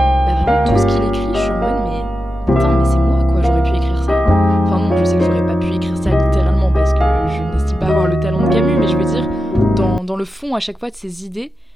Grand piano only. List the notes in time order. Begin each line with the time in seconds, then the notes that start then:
Already playing: C3 G#3 D#4 G4 C5 D#5 G5
0.47 A#4 F5
0.65 A#3 C#4
0.72 F4 G4
1.34 G4 D#5
1.61 A#4 F5
2.48 E3 A#3 C4 G4
2.56 G4 E5
3.43 A#4 F5
4.08 G4 D#5
4.25 G#3 C4
4.29 D#4 G5
4.90 F4 C#5
5.20 D#4 C5
6.11 G4 D#5
6.75 G4 D#5
7.01 G#4 F5
7.88 F#4 D#5
8.36 F#3 A#3
8.43 C#4 F4
8.50 F4 C#5
8.77 D#4 C5
9.51 F#3 A#3
9.59 C3 D#4